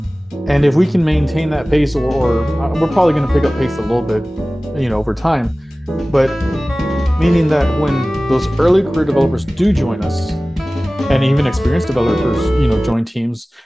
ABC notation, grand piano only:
X:1
M:4/4
L:1/8
Q:"Swing" 1/4=222
K:Dlyd
V:1 name="Grand piano"
z2 [F,B,EAc]3 z3 | [=G,=C=F_Bd] [^F,=B,EA^c]4 z3 | [F,B,EAc] z [E,A,DGB]3 z3 | [F,B,EAc]2 [F,B,EAc] z2 [F,B,EAc]3 |
[G,CFBd] z [G,CFBd] z4 z | z3 [E,A,DGB] z3 [F,,E,A,D=GB] | [K:Glyd] z2 [F,B,EAc] z2 [F,B,EAc] z2 | [G,B,EAc]4- [G,B,EAc] z3 |
z [F,B,EAd] z [E,A,DGc] z4 | [F,B,EAd] z [A,DGcf]3 z3 | z8 | z [E,A,DGB]2 [F,B,EAc] z2 [F,B,EAc]2 |]